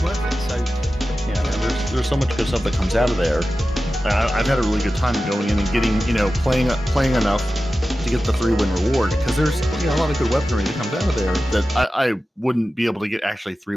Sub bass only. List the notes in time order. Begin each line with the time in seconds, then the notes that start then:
Already playing: G#1
0.49 B1
0.83 F#1
1.18 G#1
1.87 B1
2.38 F#1
2.56 G#1
2.73 F#1
3.25 G#1
3.59 E1
3.94 F#1
4.63 G#1
5.49 F#1
6.00 G#1
6.35 E1
6.69 F#1
7.38 G#1
7.73 A#1
7.82 G#1
8.25 B1
8.76 C#2
9.11 A1
9.45 B1
10.14 C#2
11.00 B1
11.52 C#2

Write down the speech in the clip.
worth it. So Yeah, you know. and there's there's so much good stuff that comes out of there. I, I've had a really good time going in and getting you know playing playing enough to get the three win reward because there's you know a lot of good weaponry that comes out of there that I, I wouldn't be able to get actually three